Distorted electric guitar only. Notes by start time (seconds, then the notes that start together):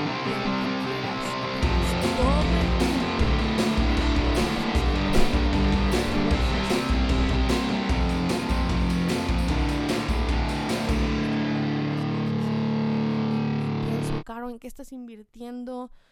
0.06 C3 G3 C4
0.26 C3 G3 C4
0.45 C3 G3 C4
0.64 C3 G3 C4
0.85 C3 G3 C4
1.04 C3 G3 C4
1.24 C3 G3 C4
1.43 C3 G3 C4
1.62 F2 C3 F3
1.83 F2 C3 F3
2.03 F2 C3 F3
2.22 F2 C3 F3
2.42 F2 C3 F3
2.60 F2 C3 F3
2.80 F2 C3 F3
2.99 F2 C3 F3
3.18 D2 A2 D3
3.40 D2 A2 D3
3.59 D2 A2 D3
3.78 D2 A2 D3
3.98 D2 A2 D3
4.16 D2 A2 D3
4.36 D2 A2 D3
4.56 D2 A2 D3
4.74 G2 D3 G3
4.94 G2 D3 G3
5.14 G2 D3 G3
5.33 G2 D3 G3
5.53 G2 D3 G3
5.74 G2 D3 G3
5.93 G2 D3 G3
6.14 G2 D3 G3
6.32 C3 G3 C4
6.53 C3 G3 C4
6.72 C3 G3 C4
6.92 C3 G3 C4
7.11 C3 G3 C4
7.31 C3 G3 C4
7.49 C3 G3 C4
7.70 C3 G3 C4
7.90 F2 C3 F3
8.30 F2 C3 F3
8.49 F2 C3 F3
8.70 F2 C3 F3
9.10 F2 C3 F3
9.29 F2 C3 F3
9.50 D2 A2 D3
9.90 D2 A2 D3
10.09 D2 A2 D3
10.29 D2 A2 D3
10.68 D2 A2 D3
10.87 D2 A2
10.91 D3